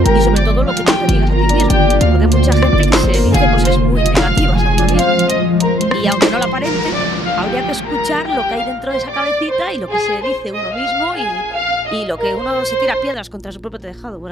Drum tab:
HH |x--x---xx-x---xx|x-xx--x-x--x--o-|x--x---xx-x---xx|x-xx--x-x--x--x-|
CP |--------x-------|------------x---|--------x-------|------------x---|
SD |--------o-------|---------r--o---|--------o-------|---------r--o---|

HH |----------------|----------------|----------------|----------------|
CP |----------------|----------------|----------------|----------------|
SD |----------------|----------------|----------------|----------------|